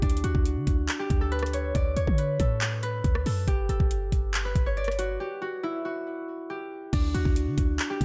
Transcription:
0.00 0.23 D2 loud
0.00 1.59 D4 loud
0.00 1.34 E4 medium
0.00 0.30 G4 medium
0.00 kick loud
0.00 closed hi-hat medium
0.10 closed hi-hat medium
0.17 closed hi-hat medium
0.24 0.34 D2 loud
0.24 1.05 F#4 medium
0.24 closed hi-hat medium
0.35 0.58 D2 loud
0.35 kick loud
0.45 closed hi-hat medium
0.56 0.67 D3 loud
0.67 0.88 D2 loud
0.67 kick medium
0.67 closed hi-hat medium
0.89 clap loud
0.89 closed hi-hat medium
0.99 3.35 G4 medium
1.10 1.72 D2 loud
1.10 kick loud
1.10 closed hi-hat medium
1.21 2.39 A4 medium
1.32 2.18 B4 medium
1.32 closed hi-hat soft
1.39 cross-stick medium
1.39 closed hi-hat soft
1.46 closed hi-hat medium
1.53 1.81 C#5 medium
1.53 closed hi-hat medium
1.75 1.96 D2 loud
1.75 2.02 D5 medium
1.75 kick loud
1.75 closed hi-hat medium
1.96 2.07 D2 loud
1.96 3.88 C#5 medium
1.96 closed hi-hat medium
2.07 2.38 D3 loud
2.07 kick loud
2.18 2.83 B4 medium
2.18 closed hi-hat medium
2.40 3.02 A2 loud
2.40 3.26 A4 medium
2.40 kick medium
2.40 closed hi-hat medium
2.61 clap loud
2.61 closed hi-hat medium
2.83 4.45 B4 medium
2.83 closed hi-hat medium
3.04 3.25 D2 loud
3.04 kick medium
3.04 closed hi-hat medium
3.15 cross-stick medium
3.26 3.47 F#2 loud
3.26 3.69 A4 medium
3.26 open hi-hat medium
3.48 3.68 G1 loud
3.48 5.05 G4 loud
3.48 kick loud
3.48 closed hi-hat medium
3.69 3.80 G1 loud
3.69 5.89 A4 medium
3.69 closed hi-hat medium
3.80 4.11 G1 loud
3.80 kick loud
3.91 closed hi-hat medium
4.12 4.54 G1 loud
4.12 kick medium
4.12 closed hi-hat medium
4.34 clap loud
4.34 closed hi-hat medium
4.45 6.50 B4 medium
4.56 5.18 G1 loud
4.56 kick loud
4.56 closed hi-hat medium
4.66 4.83 C#5 medium
4.77 6.62 D5 medium
4.77 closed hi-hat soft
4.84 cross-stick medium
4.84 closed hi-hat medium
4.92 closed hi-hat medium
4.99 5.26 F#4 medium
4.99 closed hi-hat medium
5.20 5.48 G4 medium
5.42 5.85 F#4 medium
5.63 8.04 E4 medium
5.85 6.56 F#4 medium
6.50 7.20 G4 medium
6.93 7.14 D2 loud
6.93 8.04 D4 loud
6.93 kick loud
6.93 closed hi-hat medium
6.93 crash loud
7.14 7.25 D2 loud
7.14 7.96 F#4 medium
7.14 closed hi-hat medium
7.25 7.48 D2 loud
7.25 kick loud
7.36 closed hi-hat medium
7.47 7.57 D3 loud
7.58 7.78 D2 loud
7.58 kick medium
7.58 closed hi-hat medium
7.79 clap loud
7.79 closed hi-hat medium
7.90 8.04 G4 medium
8.01 8.04 D2 loud
8.01 kick loud
8.01 closed hi-hat medium

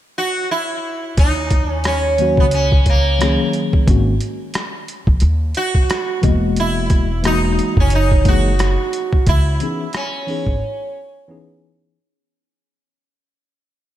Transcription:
0.18 0.51 F#4 medium
0.51 1.19 E4 medium
1.17 2.34 D#2 medium
1.17 1.71 D#4 medium
1.17 kick loud
1.17 closed hi-hat medium
1.50 kick medium
1.50 closed hi-hat medium
1.71 1.86 C#4 medium
1.84 2.35 C#4 medium
1.84 cross-stick loud
1.84 closed hi-hat medium
2.18 2.44 D#3 medium
2.18 2.44 F#3 medium
2.18 2.45 A#3 medium
2.18 2.45 C#4 medium
2.18 2.46 F#4 medium
2.18 closed hi-hat medium
2.37 3.35 C#2 medium
2.37 2.45 B3 medium
2.37 kick medium
2.51 2.85 C#4 medium
2.51 closed hi-hat medium
2.72 kick medium
2.86 3.51 A#3 medium
2.86 kick medium
2.86 closed hi-hat medium
3.19 3.85 D#3 medium
3.19 3.88 F#3 medium
3.19 3.87 A#3 medium
3.19 3.88 C#4 medium
3.19 3.89 G#4 medium
3.19 cross-stick loud
3.19 closed hi-hat medium
3.53 closed hi-hat medium
3.73 kick medium
3.86 4.17 G#1 medium
3.86 4.12 D#3 medium
3.86 4.12 G#3 medium
3.86 4.13 A#3 medium
3.86 4.13 C#4 medium
3.86 4.14 F#4 medium
3.86 kick loud
3.86 closed hi-hat medium
4.21 closed hi-hat medium
4.54 cross-stick loud
4.54 closed hi-hat medium
4.88 closed hi-hat medium
5.07 5.20 A#1 medium
5.07 kick medium
5.20 5.51 D#2 medium
5.20 closed hi-hat medium
5.55 6.20 F#4 medium
5.55 closed hi-hat medium
5.75 kick medium
5.90 cross-stick loud
5.90 closed hi-hat medium
6.22 7.57 E1 medium
6.22 7.05 E3 medium
6.22 6.31 G3 medium
6.22 7.06 A#3 medium
6.22 7.07 F#4 medium
6.22 7.07 D#5 medium
6.22 kick medium
6.22 closed hi-hat medium
6.29 7.09 G#3 medium
6.56 7.26 E4 medium
6.56 closed hi-hat medium
6.90 kick medium
6.90 closed hi-hat medium
7.22 7.73 E3 medium
7.22 7.73 G#3 medium
7.22 7.74 A#3 medium
7.22 7.74 D#4 medium
7.22 7.75 F#4 medium
7.22 cross-stick medium
7.22 closed hi-hat medium
7.26 7.75 D#4 medium
7.59 closed hi-hat medium
7.77 8.74 F#1 medium
7.77 7.94 C#4 medium
7.77 kick medium
7.90 closed hi-hat medium
7.95 8.28 D#4 medium
8.11 kick medium
8.24 8.50 E3 medium
8.24 8.51 G#3 medium
8.24 8.51 A#3 medium
8.24 8.52 D#4 medium
8.24 9.28 F#4 loud
8.24 8.52 G#4 medium
8.24 kick medium
8.24 closed hi-hat medium
8.59 cross-stick loud
8.59 closed hi-hat loud
8.93 closed hi-hat medium
9.13 kick medium
9.27 9.56 C#2 medium
9.27 9.91 E4 medium
9.27 kick loud
9.27 closed hi-hat medium
9.60 9.85 E3 medium
9.60 9.86 B3 medium
9.60 9.86 C#4 medium
9.60 9.87 D#4 medium
9.60 9.87 G#4 medium
9.60 closed hi-hat medium
9.93 11.26 C#4 medium
9.93 cross-stick loud
9.93 closed hi-hat medium
10.27 10.53 E3 medium
10.27 10.53 B3 medium
10.27 10.54 C#4 medium
10.27 10.54 D#4 medium
10.27 10.54 G#4 medium
10.27 open hi-hat soft
10.46 10.59 G#1 medium
10.46 kick medium
11.28 11.96 E3 medium
11.28 11.96 B3 medium
11.28 11.97 C#4 medium
11.28 11.97 D#4 medium
11.28 11.98 G#4 loud

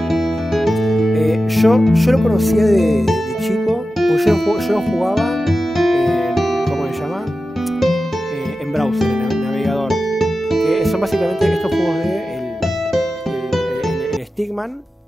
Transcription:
0.00 0.67 E2 medium
0.00 0.63 B3 medium
0.00 0.36 D4 soft
0.00 0.38 G#4 medium
0.10 0.68 E4 medium
0.38 0.63 D4 soft
0.52 0.66 G#4 medium
0.67 1.87 A2 medium
0.67 3.06 A4 medium
0.98 1.26 E4 soft
1.27 2.46 E4 soft
1.56 2.16 A3 medium
1.86 3.08 E2 medium
2.17 3.04 A3 medium
2.47 3.04 E4 soft
2.78 3.04 C5 soft
3.07 3.62 A2 medium
3.07 3.96 A4 loud
3.38 3.67 A3 soft
3.68 4.22 A3 medium
3.96 4.27 F4 loud
4.27 4.81 E2 medium
4.27 5.45 E4 medium
4.58 5.75 B3 soft
4.86 5.41 A3 medium
5.17 5.47 D4 medium
5.47 6.01 G2 medium
5.47 6.36 E4 loud
5.75 6.95 F4 medium
6.06 6.60 D3 medium
6.06 7.55 B3 soft
6.37 6.65 G4 medium
6.66 7.20 D3 medium
6.66 7.82 G4 medium
6.96 7.82 D4 soft
7.27 7.80 D3 medium
7.56 7.82 B3 medium
7.82 8.39 F3 medium
7.82 8.73 C5 loud
8.12 9.00 A4 loud
8.45 8.75 A3 medium
8.76 9.63 A3 soft
9.01 9.58 C3 medium
9.01 9.29 G4 loud
9.30 9.90 G4 loud
9.65 10.18 A3 medium
9.90 10.20 A4 medium
10.21 10.78 E2 medium
10.21 11.12 A4 loud
10.51 11.42 E4 medium
10.85 11.38 A3 medium
11.12 11.41 G4 medium
11.41 11.98 E2 medium
11.41 12.33 G#4 medium
11.72 12.62 E4 medium
12.04 12.59 G#3 medium
12.62 13.20 A2 medium
12.62 12.93 E5 loud
12.93 14.15 C5 loud
13.26 13.80 C4 medium
13.26 13.52 G4 soft
13.53 13.83 B4 loud
13.83 14.17 E2 medium
13.83 14.12 A4 loud
14.13 14.17 A4 medium

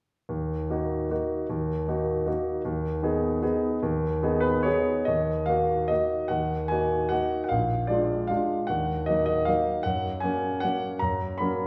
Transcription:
0.29 0.69 D#2 soft
0.70 1.07 A#3 soft
0.70 1.07 D#4 soft
0.70 1.07 F#4 soft
1.10 1.46 A#3 soft
1.10 1.46 D#4 soft
1.10 1.46 F#4 soft
1.50 1.87 D#2 soft
1.88 2.23 A#3 soft
1.88 2.23 D#4 soft
1.88 2.24 F#4 soft
2.26 2.61 A#3 soft
2.26 2.61 D#4 soft
2.26 2.61 F#4 soft
2.65 3.01 D#2 soft
3.03 3.38 B3 soft
3.03 3.38 D#4 soft
3.03 3.39 G#4 soft
3.42 3.79 B3 soft
3.42 3.79 D#4 soft
3.42 3.79 G#4 soft
3.83 4.22 D#2 soft
4.23 4.62 B3 soft
4.23 4.62 D#4 soft
4.23 4.62 G#4 soft
4.40 4.64 B4 medium
4.63 5.04 B3 soft
4.63 5.04 D#4 soft
4.63 5.04 G#4 soft
4.63 5.07 C#5 medium
5.05 5.47 D#2 soft
5.05 5.47 D#5 medium
5.46 5.86 A#3 soft
5.46 5.86 D#4 soft
5.46 5.87 F#4 soft
5.46 5.89 F5 medium
5.88 6.27 A#3 soft
5.88 6.27 D#4 soft
5.88 6.27 F#4 soft
5.88 6.29 D#5 medium
6.28 6.69 D#2 soft
6.28 6.69 F#5 medium
6.68 7.07 A#3 soft
6.68 7.08 D#4 soft
6.68 7.08 F#4 soft
6.68 7.10 G#5 medium
7.09 7.46 A#3 soft
7.09 7.47 D#4 soft
7.09 7.47 F#4 soft
7.09 7.42 F#5 medium
7.44 7.51 F#5 soft
7.49 7.89 A#1 soft
7.49 7.89 F5 medium
7.87 8.26 G#3 soft
7.87 8.26 D4 soft
7.87 8.26 F4 soft
7.87 8.28 D5 medium
8.27 8.65 G#3 soft
8.27 8.65 D4 soft
8.27 8.65 F4 soft
8.27 8.68 F5 medium
8.67 9.07 D#2 soft
8.67 9.07 F#5 medium
9.06 9.44 F#3 soft
9.06 9.44 A#3 soft
9.06 9.44 D#4 soft
9.06 9.24 D#5 medium
9.26 9.46 D#5 medium
9.45 9.81 F#3 soft
9.45 9.82 A#3 soft
9.45 9.82 D#4 soft
9.45 9.84 F5 medium
9.83 10.22 F#2 soft
9.83 10.22 F#5 medium
10.20 10.59 F#3 soft
10.20 10.59 A#3 soft
10.20 10.59 C#4 soft
10.20 10.61 G#5 medium
10.60 10.98 F#3 soft
10.60 10.98 A#3 soft
10.60 10.99 C#4 soft
10.60 11.01 F#5 medium
10.99 11.39 F#2 soft
10.99 11.39 A#5 medium
11.38 11.66 F#3 soft
11.38 11.66 A#3 soft
11.38 11.66 C#4 soft
11.38 11.66 B5 medium

